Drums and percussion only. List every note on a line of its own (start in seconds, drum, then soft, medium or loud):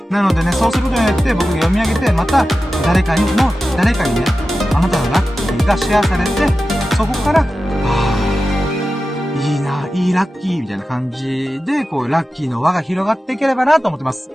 0.30 kick loud
0.30 closed hi-hat loud
0.41 open hi-hat medium
0.52 open hi-hat loud
0.63 closed hi-hat medium
0.74 kick loud
0.74 clap loud
0.74 closed hi-hat loud
0.85 closed hi-hat medium
0.96 open hi-hat loud
1.07 closed hi-hat medium
1.18 kick loud
1.18 closed hi-hat loud
1.29 closed hi-hat medium
1.40 cross-stick medium
1.40 open hi-hat loud
1.51 closed hi-hat medium
1.62 kick loud
1.62 clap loud
1.62 closed hi-hat loud
1.74 closed hi-hat medium
1.85 open hi-hat loud
1.96 cross-stick medium
1.96 closed hi-hat medium
2.07 kick loud
2.07 closed hi-hat loud
2.18 closed hi-hat medium
2.29 cross-stick medium
2.29 open hi-hat loud
2.40 closed hi-hat medium
2.51 kick loud
2.51 clap loud
2.51 closed hi-hat loud
2.62 closed hi-hat medium
2.73 cross-stick medium
2.73 open hi-hat loud
2.84 closed hi-hat medium
2.95 kick loud
2.95 closed hi-hat medium
3.06 closed hi-hat medium
3.17 open hi-hat loud
3.28 clap soft
3.28 open hi-hat medium
3.39 kick loud
3.39 clap loud
3.39 closed hi-hat loud
3.50 closed hi-hat medium
3.61 open hi-hat loud
3.72 closed hi-hat medium
3.83 kick loud
3.83 closed hi-hat medium
3.94 open hi-hat medium
4.05 open hi-hat loud
4.16 closed hi-hat medium
4.27 kick loud
4.27 clap loud
4.27 closed hi-hat medium
4.38 closed hi-hat medium
4.49 open hi-hat loud
4.60 closed hi-hat medium
4.71 kick loud
4.71 closed hi-hat medium
4.82 closed hi-hat soft
4.93 cross-stick medium
4.93 open hi-hat loud
5.04 closed hi-hat medium
5.15 kick loud
5.15 clap loud
5.15 closed hi-hat loud
5.26 closed hi-hat medium
5.37 open hi-hat loud
5.49 cross-stick medium
5.49 closed hi-hat medium
5.60 kick loud
5.60 closed hi-hat medium
5.71 closed hi-hat medium
5.82 cross-stick medium
5.82 open hi-hat loud
5.93 closed hi-hat soft
6.04 kick loud
6.04 clap loud
6.04 closed hi-hat medium
6.15 closed hi-hat medium
6.26 cross-stick medium
6.26 open hi-hat loud
6.37 closed hi-hat medium
6.48 kick loud
6.48 closed hi-hat medium
6.59 closed hi-hat medium
6.70 open hi-hat loud
6.81 clap soft
6.81 open hi-hat medium
6.92 kick loud
6.92 clap loud
6.92 closed hi-hat medium
7.03 closed hi-hat medium
7.14 open hi-hat loud
7.25 closed hi-hat medium
7.36 kick loud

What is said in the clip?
なのでね、そうすることによって僕が読み上げて、また、誰かの、誰かにね、あなたのラッキーがシェアされて、そこから、あー、いいな、いいラッキーみたいな感じで、こう、ラッキーの輪が広がっていければなと思ってます。